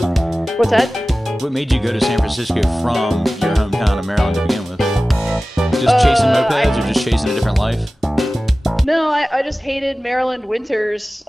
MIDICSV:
0, 0, Header, 1, 6, 480
1, 0, Start_track
1, 0, Tempo, 616016
1, 129, Time_signature, 4, 2, 24, 8
1, 6896, End_track
2, 0, Start_track
2, 0, Title_t, "Hollow-body jazz guitar"
2, 0, Program_c, 0, 26
2, 368, Note_on_c, 0, 68, 72
2, 370, Note_on_c, 0, 74, 75
2, 377, Note_on_c, 0, 79, 85
2, 479, Note_off_c, 0, 68, 0
2, 480, Note_off_c, 0, 74, 0
2, 483, Note_off_c, 0, 79, 0
2, 738, Note_on_c, 0, 79, 85
2, 746, Note_on_c, 0, 74, 83
2, 750, Note_on_c, 0, 68, 62
2, 836, Note_off_c, 0, 79, 0
2, 839, Note_off_c, 0, 74, 0
2, 841, Note_off_c, 0, 68, 0
2, 983, Note_on_c, 0, 80, 64
2, 988, Note_on_c, 0, 74, 60
2, 993, Note_on_c, 0, 68, 49
2, 1057, Note_off_c, 0, 80, 0
2, 1060, Note_off_c, 0, 74, 0
2, 1062, Note_off_c, 0, 68, 0
2, 1573, Note_on_c, 0, 68, 98
2, 1578, Note_on_c, 0, 74, 103
2, 1584, Note_on_c, 0, 80, 108
2, 1683, Note_off_c, 0, 68, 0
2, 1685, Note_off_c, 0, 74, 0
2, 1688, Note_off_c, 0, 80, 0
2, 2296, Note_on_c, 0, 68, 86
2, 2300, Note_on_c, 0, 74, 94
2, 2306, Note_on_c, 0, 79, 97
2, 2457, Note_off_c, 0, 68, 0
2, 2459, Note_off_c, 0, 74, 0
2, 2462, Note_off_c, 0, 79, 0
2, 2661, Note_on_c, 0, 79, 96
2, 2667, Note_on_c, 0, 74, 88
2, 2672, Note_on_c, 0, 68, 79
2, 2814, Note_off_c, 0, 79, 0
2, 2817, Note_off_c, 0, 74, 0
2, 2819, Note_off_c, 0, 68, 0
2, 2905, Note_on_c, 0, 80, 64
2, 2909, Note_on_c, 0, 74, 59
2, 2915, Note_on_c, 0, 68, 50
2, 2980, Note_off_c, 0, 80, 0
2, 2982, Note_off_c, 0, 74, 0
2, 2985, Note_off_c, 0, 68, 0
2, 3260, Note_on_c, 0, 68, 79
2, 3265, Note_on_c, 0, 74, 96
2, 3269, Note_on_c, 0, 79, 97
2, 3420, Note_off_c, 0, 68, 0
2, 3422, Note_off_c, 0, 74, 0
2, 3424, Note_off_c, 0, 79, 0
2, 3735, Note_on_c, 0, 68, 91
2, 3740, Note_on_c, 0, 74, 90
2, 3746, Note_on_c, 0, 79, 114
2, 3845, Note_off_c, 0, 68, 0
2, 3848, Note_off_c, 0, 74, 0
2, 3851, Note_off_c, 0, 79, 0
2, 4457, Note_on_c, 0, 62, 75
2, 4464, Note_on_c, 0, 67, 82
2, 4469, Note_on_c, 0, 72, 97
2, 4566, Note_off_c, 0, 62, 0
2, 4570, Note_off_c, 0, 67, 0
2, 4572, Note_off_c, 0, 72, 0
2, 5651, Note_on_c, 0, 62, 85
2, 5657, Note_on_c, 0, 67, 95
2, 5663, Note_on_c, 0, 72, 93
2, 5762, Note_off_c, 0, 62, 0
2, 5765, Note_off_c, 0, 67, 0
2, 5768, Note_off_c, 0, 72, 0
2, 6371, Note_on_c, 0, 62, 86
2, 6377, Note_on_c, 0, 67, 89
2, 6382, Note_on_c, 0, 72, 98
2, 6481, Note_off_c, 0, 62, 0
2, 6484, Note_off_c, 0, 67, 0
2, 6487, Note_off_c, 0, 72, 0
2, 6896, End_track
3, 0, Start_track
3, 0, Title_t, "Horn section"
3, 0, Program_c, 1, 61
3, 2664, Note_on_c, 1, 68, 71
3, 2667, Note_on_c, 1, 74, 88
3, 2669, Note_on_c, 1, 71, 79
3, 2735, Note_off_c, 1, 68, 0
3, 2738, Note_off_c, 1, 74, 0
3, 2739, Note_off_c, 1, 71, 0
3, 3022, Note_on_c, 1, 68, 70
3, 3023, Note_on_c, 1, 71, 77
3, 3023, Note_on_c, 1, 74, 89
3, 3101, Note_off_c, 1, 68, 0
3, 3102, Note_off_c, 1, 71, 0
3, 3102, Note_off_c, 1, 74, 0
3, 3394, Note_on_c, 1, 74, 92
3, 3399, Note_on_c, 1, 71, 92
3, 3400, Note_on_c, 1, 68, 83
3, 3462, Note_off_c, 1, 74, 0
3, 3466, Note_off_c, 1, 68, 0
3, 3466, Note_off_c, 1, 71, 0
3, 3742, Note_on_c, 1, 71, 102
3, 3743, Note_on_c, 1, 74, 115
3, 3745, Note_on_c, 1, 68, 91
3, 3893, Note_off_c, 1, 71, 0
3, 3894, Note_off_c, 1, 74, 0
3, 3895, Note_off_c, 1, 68, 0
3, 4106, Note_on_c, 1, 64, 78
3, 4107, Note_on_c, 1, 72, 74
3, 4108, Note_on_c, 1, 76, 79
3, 4173, Note_off_c, 1, 64, 0
3, 4174, Note_off_c, 1, 72, 0
3, 4175, Note_off_c, 1, 76, 0
3, 4344, Note_on_c, 1, 67, 88
3, 4345, Note_on_c, 1, 71, 87
3, 4346, Note_on_c, 1, 74, 107
3, 4411, Note_off_c, 1, 67, 0
3, 4412, Note_off_c, 1, 71, 0
3, 4413, Note_off_c, 1, 74, 0
3, 4690, Note_on_c, 1, 64, 77
3, 4695, Note_on_c, 1, 67, 73
3, 4695, Note_on_c, 1, 72, 85
3, 4768, Note_off_c, 1, 64, 0
3, 4771, Note_off_c, 1, 67, 0
3, 4772, Note_off_c, 1, 72, 0
3, 4930, Note_on_c, 1, 72, 91
3, 4932, Note_on_c, 1, 67, 76
3, 4933, Note_on_c, 1, 64, 80
3, 5008, Note_off_c, 1, 72, 0
3, 5009, Note_off_c, 1, 67, 0
3, 5010, Note_off_c, 1, 64, 0
3, 5170, Note_on_c, 1, 64, 115
3, 5170, Note_on_c, 1, 69, 120
3, 5171, Note_on_c, 1, 62, 113
3, 5364, Note_off_c, 1, 62, 0
3, 5364, Note_off_c, 1, 64, 0
3, 5364, Note_off_c, 1, 69, 0
3, 6896, End_track
4, 0, Start_track
4, 0, Title_t, "Slap bass"
4, 0, Program_c, 2, 36
4, 18, Note_on_c, 2, 41, 99
4, 115, Note_off_c, 2, 41, 0
4, 127, Note_on_c, 2, 40, 106
4, 337, Note_off_c, 2, 40, 0
4, 499, Note_on_c, 2, 43, 97
4, 596, Note_off_c, 2, 43, 0
4, 853, Note_on_c, 2, 45, 87
4, 1061, Note_off_c, 2, 45, 0
4, 1333, Note_on_c, 2, 44, 95
4, 1541, Note_off_c, 2, 44, 0
4, 1701, Note_on_c, 2, 38, 89
4, 1799, Note_off_c, 2, 38, 0
4, 1942, Note_on_c, 2, 41, 84
4, 2040, Note_off_c, 2, 41, 0
4, 2051, Note_on_c, 2, 40, 111
4, 2261, Note_off_c, 2, 40, 0
4, 2420, Note_on_c, 2, 40, 86
4, 2519, Note_off_c, 2, 40, 0
4, 2667, Note_on_c, 2, 52, 89
4, 2763, Note_off_c, 2, 52, 0
4, 2907, Note_on_c, 2, 47, 88
4, 3003, Note_off_c, 2, 47, 0
4, 3254, Note_on_c, 2, 40, 98
4, 3463, Note_off_c, 2, 40, 0
4, 3735, Note_on_c, 2, 43, 98
4, 3846, Note_off_c, 2, 43, 0
4, 3860, Note_on_c, 2, 34, 93
4, 3959, Note_off_c, 2, 34, 0
4, 3979, Note_on_c, 2, 33, 107
4, 4186, Note_off_c, 2, 33, 0
4, 4340, Note_on_c, 2, 40, 79
4, 4439, Note_off_c, 2, 40, 0
4, 4582, Note_on_c, 2, 45, 91
4, 4680, Note_off_c, 2, 45, 0
4, 4823, Note_on_c, 2, 43, 85
4, 4920, Note_off_c, 2, 43, 0
4, 5176, Note_on_c, 2, 36, 80
4, 5383, Note_off_c, 2, 36, 0
4, 5546, Note_on_c, 2, 38, 92
4, 5642, Note_off_c, 2, 38, 0
4, 5779, Note_on_c, 2, 34, 78
4, 5894, Note_off_c, 2, 34, 0
4, 5894, Note_on_c, 2, 33, 108
4, 6101, Note_off_c, 2, 33, 0
4, 6257, Note_on_c, 2, 38, 88
4, 6356, Note_off_c, 2, 38, 0
4, 6503, Note_on_c, 2, 45, 100
4, 6599, Note_off_c, 2, 45, 0
4, 6742, Note_on_c, 2, 33, 100
4, 6838, Note_off_c, 2, 33, 0
4, 6896, End_track
5, 0, Start_track
5, 0, Title_t, "Muted slap bass strokes"
5, 1572, Note_on_c, 9, 29, 42
5, 1650, Note_off_c, 9, 29, 0
5, 2538, Note_on_c, 9, 29, 45
5, 2616, Note_off_c, 9, 29, 0
5, 4453, Note_on_c, 9, 29, 42
5, 4531, Note_off_c, 9, 29, 0
5, 6896, End_track
6, 0, Start_track
6, 0, Title_t, "Drums"
6, 16, Note_on_c, 9, 42, 54
6, 93, Note_off_c, 9, 42, 0
6, 126, Note_on_c, 9, 42, 114
6, 127, Note_on_c, 9, 36, 125
6, 204, Note_off_c, 9, 42, 0
6, 205, Note_off_c, 9, 36, 0
6, 252, Note_on_c, 9, 42, 50
6, 330, Note_off_c, 9, 42, 0
6, 368, Note_on_c, 9, 42, 71
6, 446, Note_off_c, 9, 42, 0
6, 494, Note_on_c, 9, 42, 55
6, 572, Note_off_c, 9, 42, 0
6, 610, Note_on_c, 9, 38, 110
6, 688, Note_off_c, 9, 38, 0
6, 737, Note_on_c, 9, 42, 59
6, 814, Note_off_c, 9, 42, 0
6, 846, Note_on_c, 9, 42, 85
6, 848, Note_on_c, 9, 38, 38
6, 853, Note_on_c, 9, 36, 84
6, 924, Note_off_c, 9, 42, 0
6, 926, Note_off_c, 9, 38, 0
6, 931, Note_off_c, 9, 36, 0
6, 978, Note_on_c, 9, 42, 56
6, 1056, Note_off_c, 9, 42, 0
6, 1088, Note_on_c, 9, 42, 89
6, 1166, Note_off_c, 9, 42, 0
6, 1217, Note_on_c, 9, 42, 55
6, 1295, Note_off_c, 9, 42, 0
6, 1324, Note_on_c, 9, 42, 76
6, 1331, Note_on_c, 9, 36, 80
6, 1402, Note_off_c, 9, 42, 0
6, 1409, Note_off_c, 9, 36, 0
6, 1457, Note_on_c, 9, 42, 55
6, 1535, Note_off_c, 9, 42, 0
6, 1571, Note_on_c, 9, 38, 124
6, 1649, Note_off_c, 9, 38, 0
6, 1698, Note_on_c, 9, 42, 54
6, 1702, Note_on_c, 9, 36, 90
6, 1776, Note_off_c, 9, 42, 0
6, 1780, Note_off_c, 9, 36, 0
6, 1811, Note_on_c, 9, 46, 91
6, 1889, Note_off_c, 9, 46, 0
6, 1940, Note_on_c, 9, 42, 57
6, 2018, Note_off_c, 9, 42, 0
6, 2048, Note_on_c, 9, 42, 113
6, 2051, Note_on_c, 9, 36, 124
6, 2126, Note_off_c, 9, 42, 0
6, 2129, Note_off_c, 9, 36, 0
6, 2176, Note_on_c, 9, 42, 54
6, 2254, Note_off_c, 9, 42, 0
6, 2295, Note_on_c, 9, 42, 71
6, 2373, Note_off_c, 9, 42, 0
6, 2419, Note_on_c, 9, 42, 46
6, 2497, Note_off_c, 9, 42, 0
6, 2538, Note_on_c, 9, 38, 109
6, 2616, Note_off_c, 9, 38, 0
6, 2660, Note_on_c, 9, 42, 59
6, 2737, Note_off_c, 9, 42, 0
6, 2769, Note_on_c, 9, 42, 89
6, 2777, Note_on_c, 9, 36, 89
6, 2847, Note_off_c, 9, 42, 0
6, 2854, Note_off_c, 9, 36, 0
6, 2904, Note_on_c, 9, 42, 55
6, 2982, Note_off_c, 9, 42, 0
6, 3013, Note_on_c, 9, 42, 90
6, 3014, Note_on_c, 9, 36, 95
6, 3091, Note_off_c, 9, 42, 0
6, 3092, Note_off_c, 9, 36, 0
6, 3140, Note_on_c, 9, 42, 54
6, 3218, Note_off_c, 9, 42, 0
6, 3252, Note_on_c, 9, 42, 84
6, 3255, Note_on_c, 9, 36, 77
6, 3330, Note_off_c, 9, 42, 0
6, 3333, Note_off_c, 9, 36, 0
6, 3384, Note_on_c, 9, 42, 61
6, 3462, Note_off_c, 9, 42, 0
6, 3501, Note_on_c, 9, 38, 127
6, 3579, Note_off_c, 9, 38, 0
6, 3630, Note_on_c, 9, 42, 55
6, 3708, Note_off_c, 9, 42, 0
6, 3744, Note_on_c, 9, 46, 91
6, 3822, Note_off_c, 9, 46, 0
6, 3869, Note_on_c, 9, 42, 54
6, 3947, Note_off_c, 9, 42, 0
6, 3978, Note_on_c, 9, 36, 127
6, 3980, Note_on_c, 9, 49, 108
6, 4056, Note_off_c, 9, 36, 0
6, 4058, Note_off_c, 9, 49, 0
6, 4106, Note_on_c, 9, 42, 53
6, 4184, Note_off_c, 9, 42, 0
6, 4222, Note_on_c, 9, 42, 71
6, 4300, Note_off_c, 9, 42, 0
6, 4350, Note_on_c, 9, 42, 53
6, 4428, Note_off_c, 9, 42, 0
6, 4465, Note_on_c, 9, 38, 100
6, 4543, Note_off_c, 9, 38, 0
6, 4589, Note_on_c, 9, 42, 52
6, 4666, Note_off_c, 9, 42, 0
6, 4700, Note_on_c, 9, 42, 79
6, 4702, Note_on_c, 9, 36, 92
6, 4702, Note_on_c, 9, 38, 38
6, 4778, Note_off_c, 9, 42, 0
6, 4780, Note_off_c, 9, 36, 0
6, 4780, Note_off_c, 9, 38, 0
6, 4830, Note_on_c, 9, 42, 58
6, 4908, Note_off_c, 9, 42, 0
6, 4944, Note_on_c, 9, 42, 86
6, 5022, Note_off_c, 9, 42, 0
6, 5068, Note_on_c, 9, 42, 63
6, 5146, Note_off_c, 9, 42, 0
6, 5176, Note_on_c, 9, 42, 81
6, 5178, Note_on_c, 9, 36, 80
6, 5254, Note_off_c, 9, 42, 0
6, 5256, Note_off_c, 9, 36, 0
6, 5308, Note_on_c, 9, 42, 59
6, 5386, Note_off_c, 9, 42, 0
6, 5422, Note_on_c, 9, 38, 119
6, 5500, Note_off_c, 9, 38, 0
6, 5546, Note_on_c, 9, 36, 91
6, 5546, Note_on_c, 9, 42, 56
6, 5624, Note_off_c, 9, 36, 0
6, 5624, Note_off_c, 9, 42, 0
6, 5660, Note_on_c, 9, 46, 92
6, 5738, Note_off_c, 9, 46, 0
6, 5786, Note_on_c, 9, 42, 60
6, 5864, Note_off_c, 9, 42, 0
6, 5893, Note_on_c, 9, 36, 127
6, 5894, Note_on_c, 9, 42, 115
6, 5971, Note_off_c, 9, 36, 0
6, 5972, Note_off_c, 9, 42, 0
6, 6016, Note_on_c, 9, 42, 58
6, 6094, Note_off_c, 9, 42, 0
6, 6132, Note_on_c, 9, 42, 70
6, 6210, Note_off_c, 9, 42, 0
6, 6257, Note_on_c, 9, 42, 53
6, 6335, Note_off_c, 9, 42, 0
6, 6374, Note_on_c, 9, 38, 110
6, 6452, Note_off_c, 9, 38, 0
6, 6497, Note_on_c, 9, 42, 60
6, 6575, Note_off_c, 9, 42, 0
6, 6609, Note_on_c, 9, 42, 87
6, 6614, Note_on_c, 9, 36, 98
6, 6687, Note_off_c, 9, 42, 0
6, 6692, Note_off_c, 9, 36, 0
6, 6739, Note_on_c, 9, 42, 62
6, 6817, Note_off_c, 9, 42, 0
6, 6849, Note_on_c, 9, 36, 99
6, 6849, Note_on_c, 9, 42, 90
6, 6896, Note_off_c, 9, 36, 0
6, 6896, Note_off_c, 9, 42, 0
6, 6896, End_track
0, 0, End_of_file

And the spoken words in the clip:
What's that? What made you go to San Francisco from your hometown of Maryland to begin with? Just chasing Uh, mopeds I- or just chasing a different life? No, I, I just hated Maryland winters.